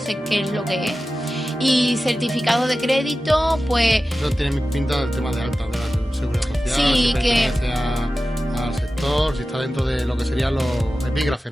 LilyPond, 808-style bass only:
\new Staff \with { instrumentName = "808-style bass" } { \clef bass \time 4/4 \key c \minor \tempo 4 = 148 r1 | r1 | c,4. ees,8. bes,,16 c,4.~ | c,4. c,4 c,4 c,8 |
ees,,4. ees,,4 ees,,4.~ | ees,,4. bes,,4 ees,,8 r4 | c,4. ees,8. bes,,16 c,4. | }